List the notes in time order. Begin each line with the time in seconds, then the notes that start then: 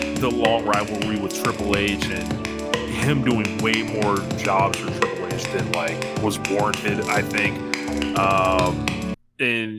Already playing: D2 A3 D4 E4 F#4 C#5
0.02 finger snap, closed hi-hat
0.16 kick, closed hi-hat
0.31 closed hi-hat
0.45 finger snap, kick, cross-stick, closed hi-hat
0.59 closed hi-hat
0.73 finger snap, kick, closed hi-hat
0.81 closed hi-hat
0.88 closed hi-hat
0.95 closed hi-hat
1.02 finger snap, kick, closed hi-hat
1.16 closed hi-hat
1.31 closed hi-hat
1.45 finger snap, kick, closed hi-hat
1.50 closed hi-hat
1.54 closed hi-hat
1.59 D2 D5, closed hi-hat
1.64 closed hi-hat
1.69 closed hi-hat
1.74 finger snap, kick, closed hi-hat
1.88 closed hi-hat
2.02 finger snap, kick, closed hi-hat
2.07 closed hi-hat
2.12 closed hi-hat
2.16 closed hi-hat
2.21 closed hi-hat
2.26 closed hi-hat
2.31 kick, closed hi-hat
2.45 finger snap
2.59 closed hi-hat
2.74 D2, finger snap, kick, cross-stick, closed hi-hat
2.88 closed hi-hat
3.02 finger snap, kick, closed hi-hat
3.31 kick, closed hi-hat
3.45 finger snap, closed hi-hat
3.59 kick, closed hi-hat
3.74 finger snap, closed hi-hat
3.88 F1 F4 G4 C5, closed hi-hat
4.02 finger snap, kick, closed hi-hat
4.17 closed hi-hat
4.31 kick, closed hi-hat
4.45 finger snap, closed hi-hat
4.59 kick
4.74 finger snap, closed hi-hat
4.88 kick
5.02 finger snap, cross-stick, closed hi-hat
5.16 closed hi-hat
5.31 F1, kick, closed hi-hat
5.45 finger snap, closed hi-hat
5.59 kick, closed hi-hat
5.74 finger snap, closed hi-hat
5.88 F1, closed hi-hat
6.02 finger snap, closed hi-hat
6.16 G1 D4 F#4 B4, kick, closed hi-hat
6.31 closed hi-hat
6.45 finger snap, closed hi-hat
6.59 kick, closed hi-hat
6.74 finger snap, closed hi-hat
6.88 kick, closed hi-hat
7.02 closed hi-hat
7.05 closed hi-hat
7.07 closed hi-hat
7.09 closed hi-hat
7.12 closed hi-hat
7.14 closed hi-hat
7.16 kick, closed hi-hat
7.31 closed hi-hat
7.38 finger snap
7.45 kick, closed hi-hat
7.74 finger snap, closed hi-hat
7.78 closed hi-hat
7.83 closed hi-hat
7.88 D2, closed hi-hat
7.93 closed hi-hat
7.97 closed hi-hat
8.02 finger snap
8.09 closed hi-hat
8.16 B1, kick, closed hi-hat
8.24 kick, closed hi-hat
8.31 kick, closed hi-hat
8.38 kick, closed hi-hat
8.45 D2 A3 E4 C#5, closed hi-hat
8.52 closed hi-hat
8.59 D3, finger snap, kick, closed hi-hat
8.66 closed hi-hat
8.74 A2
8.88 F#3, finger snap, kick, closed hi-hat
9.02 F#3, closed hi-hat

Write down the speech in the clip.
The long rivalry with Triple H and him doing way more jobs for Triple H than like was warranted, I think. Um, and,